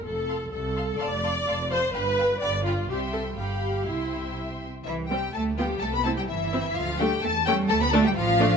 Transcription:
X:1
M:2/4
L:1/16
Q:1/4=127
K:F
V:1 name="Violin section"
z2 c'2 z2 c'2 | [K:C] c'2 c'2 c'2 c'2 | b2 b2 b2 b2 | c'4 b4 |
c'6 z2 | e2 g2 a2 g2 | a b a g e4 | f2 g2 a2 g2 |
a b a g f4 |]
V:2 name="Violin section"
z2 [fa]2 z2 [fa]2 | [K:C] [fa]2 [fa]2 [fa]2 [fa]2 | [fg]2 [fg]2 [fg]2 [fg]2 | [eg]4 [fg]4 |
[eg]6 z2 | E2 G2 A2 G2 | A B A G E4 | F2 G2 A2 G2 |
A B A G F4 |]
V:3 name="Viola section"
A4 A4 | [K:C] d6 c2 | B4 d2 F2 | G2 A2 G4 |
E4 z4 | z2 [G,C] z3 [B,F] z | z2 [CE] z3 [CE] z | z2 [A,D] z3 [A,^C] z |
z2 [A,D] z3 [A,D] z |]
V:4 name="Cello section" clef=bass
F,,4 C,,4 | [K:C] F,,4 F,,4 | G,,4 G,,4 | C,4 G,,4 |
C,6 z2 | E,2 G,2 A,2 G,2 | A, B, A, G, E,4 | F,2 G,2 A,2 G,2 |
A, B, A, G, F,4 |]
V:5 name="Double bass section" clef=bass
F,,,4 C,,4 | [K:C] F,,,4 F,,,4 | G,,,4 G,,,4 | C,,4 G,,,4 |
C,,6 z2 | C,,4 D,,4 | C,,4 G,,,4 | D,,4 E,,4 |
D,,4 A,,,4 |]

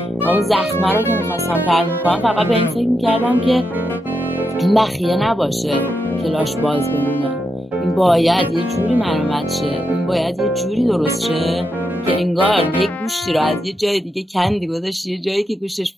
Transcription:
X:1
M:4/4
L:1/8
Q:1/4=180
K:Bbm
V:1 name="Upright piano"
z2 [DFB] [DFd] z2 [DFd] z | z2 [CF=A] [CFc] z2 [CFc] z | z2 [DFB] [DF=A] z2 [DFB] z | z2 [CF=A] [CFA] z2 [CFc] z |
z2 [DFB] [DFB] z2 [DF=A] z | z2 [CF=A] [CFc] z2 [CFA] z | z2 [DFB] [DFd] z2 [DFB] z | z2 [CF=A] [CFA] z2 [CFc] z |
z2 [DFB] [DFB] z2 [DFB] z | [EF=A] z [EFA] [EFA] [EFA] z3 | [DFB] z6 z |]
V:2 name="Trumpet"
z8 | z8 | z8 | z8 |
z8 | z8 | z8 | z8 |
z8 | z2 F E E C F2 | F z6 z |]
V:3 name="Saxophone section"
z e z e d B d B | F E F =E _E =A, F, F, | z2 [B,D] [G,B,]2 [F,=A,] [F,A,] [G,B,] | [=A,C]4 z4 |
z2 [B,D] [G,B,]2 [F,=A,] [F,A,] [G,B,] | [=A,C]4 z4 | z2 [B,D] [G,B,]2 [F,=A,] [F,A,] [G,B,] | [=A,C]4 z4 |
z2 [B,D] [G,B,]2 [F,=A,] [F,B,] [G,B,] | [F,=A,C] z [F,A,C] [F,A,C] [F,A,C] z3 | B, z6 z |]
V:4 name="Tuba" clef=bass
B,,,4 F,,2 F,,2 | F,,,2 z2 C,,2 C,,2 | B,,,4 F,,2 F,,2 | F,,,4 C,,2 C,,2 |
B,,,4 F,,2 C,,2 | F,,,2 z2 C,,2 F,,2 | B,,,4 F,,2 F,,2 | F,,,4 C,,2 C,,2 |
B,,,4 F,,2 F,,2 | F,, z F,, F,, F,, z3 | B,,, z6 z |]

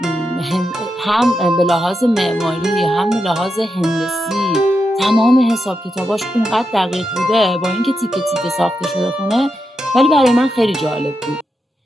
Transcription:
X:1
M:4/4
L:1/8
Q:1/4=126
K:Bb
V:1 name="Cuban tres"
F2 c A2 c2 f- | f _A F A2 f _d2 | =E2 c G2 c2 f- | f A F A2 f c2 |
F2 d B2 d2 f | z c2 B2 A2 B |]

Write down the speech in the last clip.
هم به لحاظ معماری هم به لحاظ هندسی تمام حساب کتاباش اونقدر دقیق بوده با اینکه تیکه تیکه ساخته شده خونه ولی برای من خیلی جالب بود.